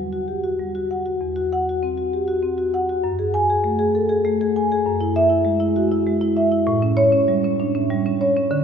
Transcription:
0.00 1.17 E2 medium
0.00 0.22 G3 soft
0.13 0.38 F#4 soft
0.28 0.44 G4 soft
0.44 0.69 F#4 medium
0.60 0.84 G3 soft
0.75 1.00 F#4 medium
0.91 1.15 F#5 medium
1.06 1.21 F#4 medium
1.21 2.99 E2 medium
1.36 1.61 F#4 medium
1.53 1.76 F#5 medium
1.69 1.92 F#4 medium
1.83 2.07 C4 medium
1.98 2.22 F#4 medium
2.13 2.28 G4 medium
2.28 2.52 F#4 medium
2.43 2.67 C4 medium
2.58 2.82 F#4 medium
2.74 2.98 F#5 medium
2.89 3.04 F#4 medium
3.04 4.82 F#2 medium
3.19 3.43 G#4 medium
3.34 3.58 G#5 medium
3.50 3.74 G#4 medium
3.64 3.88 A3 medium
3.79 4.03 G#4 medium
3.95 4.10 A4 medium
4.09 4.34 G#4 medium
4.25 4.50 A3 medium
4.41 4.65 G#4 medium
4.56 4.80 G#5 medium
4.72 4.87 G#4 medium
4.87 6.64 F#2 medium
5.01 5.25 E4 medium
5.16 5.41 E5 medium
5.30 5.55 E4 medium
5.45 5.70 G#3 medium
5.60 5.85 E4 medium
5.76 5.92 F#4 medium
5.92 6.16 E4 medium
6.07 6.31 G#3 medium
6.21 6.46 E4 medium
6.37 6.61 E5 medium
6.52 6.67 E4 medium
6.67 8.46 A2 medium
6.82 7.07 C#4 medium
6.97 7.22 C#5 loud
7.12 7.37 C#4 medium
7.28 7.53 G3 medium
7.44 7.68 C#4 medium
7.60 7.75 D4 medium
7.75 7.99 C#4 medium
7.90 8.14 G3 medium
8.06 8.30 C#4 medium
8.21 8.45 C#5 medium
8.37 8.51 C#4 medium
8.51 8.64 D3 medium

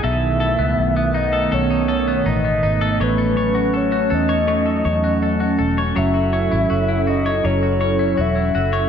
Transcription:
0.00 1.50 B2 medium
0.00 0.11 E3 medium
0.00 0.43 B3 soft
0.00 0.43 D#4 medium
0.00 0.40 A4 medium
0.04 0.57 B1 medium
0.04 2.98 D#3 medium
0.04 5.93 A3 medium
0.04 2.98 B3 medium
0.04 1.18 E5 loud
0.40 1.32 A4 medium
0.59 0.77 C#2 medium
0.59 0.96 B3 medium
0.78 1.49 B1 medium
0.96 2.07 B3 medium
1.14 1.69 D#4 medium
1.14 1.55 D#5 loud
1.33 1.52 A4 medium
1.51 2.23 B1 medium
1.51 3.07 B2 medium
1.51 1.88 A4 medium
1.51 2.30 C#5 medium
1.70 2.25 D#4 soft
1.88 2.81 A4 medium
2.08 2.44 B3 soft
2.26 2.61 A1 medium
2.26 2.62 D#4 medium
2.26 3.02 D#5 loud
2.44 3.21 B3 soft
2.63 2.99 G#1 medium
2.63 3.08 D#4 soft
2.81 3.01 A4 medium
3.00 4.07 A1 loud
3.00 8.89 F#3 medium
3.00 4.47 A3 medium
3.00 8.89 C#4 medium
3.00 3.78 B4 medium
3.00 3.36 C#5 medium
3.18 3.73 A4 medium
3.37 4.29 C#5 medium
3.55 3.92 F#4 medium
3.74 4.10 A4 medium
3.74 4.16 C#5 medium
3.92 5.03 F#4 medium
4.10 4.82 E2 medium
4.10 4.65 A4 medium
4.14 5.61 D#5 medium
4.29 4.48 C#5 medium
4.47 5.95 A3 medium
4.47 4.85 C#5 medium
4.66 5.22 A4 soft
4.85 5.56 E2 medium
4.85 5.78 C#5 medium
5.04 5.40 F#4 soft
5.23 5.58 A4 medium
5.40 6.14 F#4 soft
5.59 5.95 E1 medium
5.59 6.13 A4 soft
5.78 5.96 C#5 medium
5.96 6.50 F#1 medium
5.96 7.43 F#3 medium
5.96 8.89 E4 medium
5.96 8.89 A4 medium
5.96 6.32 C#5 medium
5.96 7.11 E5 loud
6.14 6.69 F#4 medium
6.33 7.25 C#5 medium
6.52 6.70 G#1 medium
6.52 6.88 E4 medium
6.70 7.41 F#1 medium
6.70 7.06 F#4 medium
6.70 8.17 C#5 medium
6.88 7.99 E4 medium
7.07 7.61 F#4 medium
7.07 7.47 D#5 medium
7.26 7.44 C#5 medium
7.44 8.15 F#1 medium
7.44 8.89 F#3 medium
7.44 7.79 C#5 medium
7.44 8.22 C#5 loud
7.63 8.16 F#4 medium
7.81 8.72 C#5 medium
7.99 8.35 E4 soft
8.18 8.54 E1 medium
8.18 8.54 F#4 medium
8.18 8.89 E5 medium
8.36 8.89 E4 medium
8.55 8.89 F#1 medium
8.55 8.89 F#4 medium
8.73 8.89 C#5 medium

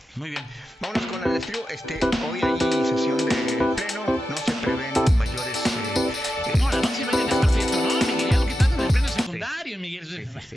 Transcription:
0.36 9.27 A4 medium
0.36 closed hi-hat medium
0.54 5.99 G5 medium
0.84 closed hi-hat soft
0.95 9.27 D5 medium
0.95 snare loud
0.95 closed hi-hat medium
1.13 closed hi-hat soft
1.25 1.36 C4 medium
1.25 1.36 E4 medium
1.25 1.36 G4 medium
1.25 1.36 B4 medium
1.43 closed hi-hat medium
1.54 closed hi-hat medium
2.01 2.09 C4 medium
2.01 2.09 E4 medium
2.01 2.09 G4 medium
2.01 2.09 B4 loud
2.01 closed hi-hat medium
2.12 snare loud
2.12 closed hi-hat medium
2.43 2.53 C4 medium
2.43 2.53 E4 medium
2.43 2.53 G4 medium
2.43 2.53 B4 loud
2.60 3.58 C4 medium
2.60 3.57 E4 medium
2.60 3.58 G4 medium
2.60 3.57 B4 medium
2.60 closed hi-hat medium
2.72 closed hi-hat medium
3.19 closed hi-hat medium
3.30 snare loud
3.30 closed hi-hat medium
3.48 closed hi-hat soft
3.60 3.71 C4 medium
3.60 3.71 E4 medium
3.60 3.71 G4 medium
3.60 3.71 B4 medium
3.78 closed hi-hat medium
3.89 closed hi-hat medium
4.08 4.15 C4 medium
4.08 4.15 E4 medium
4.08 4.15 G4 medium
4.08 4.15 C5 medium
4.37 closed hi-hat medium
4.48 snare loud
4.48 closed hi-hat medium
4.66 4.73 C4 medium
4.66 4.73 E4 medium
4.66 4.73 G4 medium
4.66 4.73 B4 medium
4.95 5.07 C4 loud
4.95 5.07 E4 medium
4.95 5.07 G4 medium
4.95 5.07 A4 loud
4.95 closed hi-hat medium
5.07 kick loud
5.07 closed hi-hat medium
5.07 tambourine medium
5.26 tambourine soft
5.38 tambourine medium
5.54 closed hi-hat medium
5.54 tambourine soft
5.65 snare loud
5.65 closed hi-hat medium
5.65 tambourine medium
5.84 9.27 F#5 medium
5.84 tambourine soft
5.96 6.07 C4 medium
5.96 6.07 E4 medium
5.96 6.07 G4 medium
5.96 6.07 B4 medium
5.96 tambourine medium
6.14 tambourine soft
6.24 closed hi-hat medium
6.24 tambourine medium
6.44 tambourine soft
6.54 kick loud
6.54 tambourine medium
6.72 6.79 C4 medium
6.72 6.79 E4 medium
6.72 6.79 G4 medium
6.72 6.79 B4 loud
6.72 closed hi-hat medium
6.72 tambourine soft
6.83 snare loud
6.83 closed hi-hat medium
6.83 tambourine soft
7.03 tambourine soft
7.13 7.24 C4 medium
7.13 7.24 E4 medium
7.13 7.24 G4 medium
7.13 7.24 B4 loud
7.13 tambourine medium
7.31 8.28 C4 medium
7.31 8.28 E4 medium
7.31 8.28 G4 medium
7.31 8.28 B4 loud
7.31 closed hi-hat medium
7.31 tambourine soft
7.42 kick loud
7.42 closed hi-hat soft
7.42 tambourine soft
7.49 closed hi-hat soft
7.52 closed hi-hat soft
7.60 closed hi-hat soft
7.60 tambourine soft
7.62 closed hi-hat soft
7.68 closed hi-hat medium
7.72 tambourine medium
7.90 closed hi-hat soft
7.90 tambourine soft
8.01 snare loud
8.01 closed hi-hat medium
8.01 tambourine medium
8.19 closed hi-hat soft
8.19 tambourine soft
8.31 8.42 C4 medium
8.31 8.42 E4 medium
8.31 8.42 G4 medium
8.31 8.42 B4 medium
8.31 kick medium
8.31 tambourine loud
8.50 tambourine soft
8.60 kick medium
8.60 closed hi-hat medium
8.60 tambourine soft
8.79 8.85 C4 medium
8.79 8.85 E4 medium
8.79 8.85 G4 medium
8.79 8.85 C5 medium
8.79 tambourine soft
8.89 kick loud
8.89 tambourine medium
9.08 closed hi-hat soft
9.08 tambourine soft
9.18 snare loud
9.18 closed hi-hat medium
9.18 tambourine medium

